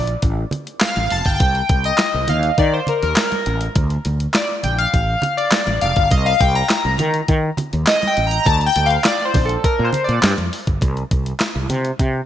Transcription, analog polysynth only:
0.82 1.12 F5 loud
1.12 1.27 A5 loud
1.26 1.87 G5 loud
1.85 2.30 D#5 loud
2.29 2.56 F5 medium
2.59 2.74 D5 medium
2.73 2.87 C5 medium
2.89 3.02 A#4 medium
3.03 3.58 A#4 medium
4.34 4.48 D5 medium
4.64 4.78 G5 medium
4.78 5.33 F5 medium
5.37 5.83 D5 medium
5.82 6.09 F5 loud
6.11 6.26 D#5 loud
6.26 6.40 F5 loud
6.41 6.54 G5 medium
6.56 7.10 A#5 loud
7.88 8.08 D#5 loud
8.07 8.28 G5 medium
8.27 8.47 A#5 loud
8.46 8.55 A5 loud
8.66 8.86 G5 loud
8.86 9.06 F5 medium
9.06 9.24 D5 loud
9.25 9.45 C5 medium
9.45 9.65 A4 medium
9.65 9.83 A#4 loud
9.84 10.04 C5 medium
10.04 10.31 D5 medium

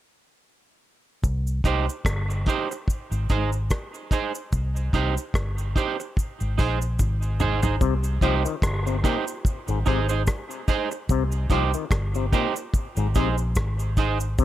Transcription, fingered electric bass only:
1.24 1.63 C2 loud
1.64 1.86 C2 medium
2.05 2.45 G1 medium
3.11 3.28 G#1 medium
3.30 3.69 G#1 medium
4.53 4.92 C2 medium
4.93 5.15 C2 medium
5.34 5.74 G1 medium
6.41 6.57 G#1 medium
6.59 6.98 A#1 medium
7.00 7.77 G#1 medium
7.81 8.20 C2 loud
8.22 8.44 C2 medium
8.63 9.02 G1 medium
9.68 9.85 G#1 medium
9.87 10.26 G#1 medium
11.09 11.48 C2 loud
11.50 11.72 C2 medium
11.91 12.30 G1 medium
12.97 13.14 G#1 loud
13.16 13.55 A#1 medium
13.57 14.35 G#1 medium
14.39 14.44 C2 loud

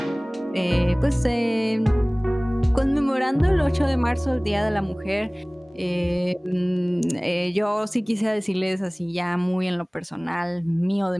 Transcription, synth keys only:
0.00 0.72 G#3 soft
0.00 0.72 A#3 soft
0.00 0.54 C#4 medium
0.00 0.72 D#4 soft
0.00 0.73 E4 medium
0.00 0.73 F#4 medium
0.00 0.53 A#4 medium
0.00 0.72 D#5 medium
0.71 1.82 A#2 soft
0.71 1.83 C#4 soft
0.71 1.45 D#4 medium
0.71 1.44 B4 medium
1.86 2.25 A#3 soft
1.86 2.02 B3 medium
1.86 2.23 F#4 medium
1.86 2.00 G#4 medium
2.24 3.37 A#3 medium
2.24 3.36 F#4 medium
3.35 6.91 D#3 medium
3.35 6.94 D#4 medium
3.41 6.97 F4 medium
3.41 7.01 F#4 medium
3.48 7.04 C#5 medium

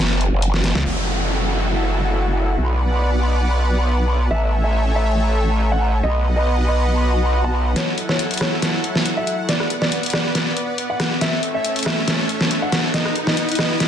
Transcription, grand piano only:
4.31 4.49 E5 loud
4.64 4.82 E5 medium
4.95 5.20 E5 medium
5.72 5.89 F#5 medium
6.03 6.22 D#5 loud
6.36 6.54 D#5 medium
6.68 6.92 D#5 medium
7.44 7.62 A5 medium
7.76 7.94 C#5 medium
8.09 8.27 C#5 medium
8.41 8.65 C#5 medium
9.17 9.35 E5 medium
9.49 9.67 D5 loud
9.82 9.99 D5 medium
10.14 10.38 D5 medium
10.90 11.07 F#5 medium
11.21 11.40 E5 loud
11.54 11.72 E5 medium
11.86 12.10 E5 medium
12.62 12.80 F#5 medium
12.94 13.12 D#5 loud
13.27 13.45 D#5 medium
13.59 13.83 D#5 medium

